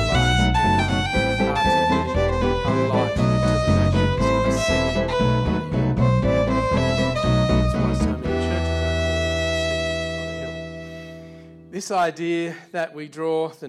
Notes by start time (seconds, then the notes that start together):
Already playing: E5
0.12 B1 B2 F#3 A3 D#4 F#4 F#5
0.38 B2 F#3 A3 D#4 F#4
0.54 A5
0.63 F#1 B2 F#3 A3 D#4 F#4
0.79 G5
0.88 B2 F#3 A3 D#4 F#4 F#5
1.06 G5
1.13 A1 E3 G3 C4 E4 A4
1.39 E3 G3 C4 E4 A4
1.56 A5
1.64 E2 E3 G3 C4 E4 A4
1.89 E3 G3 C4 E4 A4 C5
2.07 C5
2.15 E1 E3 B3 D4 G4 D5
2.31 C5
2.41 E3 B3 D4 G4 B4
2.65 A1 E3 G3 C4 E4 A4 C5
2.93 E3 G3 C4 E4 A4 D5
3.16 B1 B2 F#3 A3 D#4 F#4
3.20 D#5
3.42 B2 F#3 A3 D#4 F#4
3.67 F#1 B2 F#3 A3 D#4 F#4
3.93 B2 F#3 A3 D#4 F#4 B4
4.17 A1 E3 G3 C4 E4 A4 C5
4.44 E3 G3 C4 E4 A4
4.57 E5
4.68 E1 E3 G3 C4 E4 A4
4.95 E3 G3 C4 E4 A4
5.08 B4
5.20 B1 B2 F#3 A3 D#4 F#4
5.45 D#2 B2 F#3 A3 D#4 F#4
5.72 C2 B2 F#3 A3 D#4 F#4
5.97 B1 B2 F#3 A3 D#4 F#4 C5
6.22 A1 E3 G3 C4 E4 A4 D5
6.46 E3 G3 C4 E4 A4
6.51 C5
6.71 E1 E3 G3 C4 E4 A4
6.77 E5
6.97 E3 G3 C4 E4 A4
7.15 D#5
7.24 B1 B2 F#3 A3 D#4 F#4
7.48 B1 B2 F#3 A3 D#4 F#4
7.74 C2 B2 F#3 A3 D#4 F#4
7.99 D#2 B2 F#3 A3 D#4 F#4
8.24 E2 E3 B3 D4 G4 E5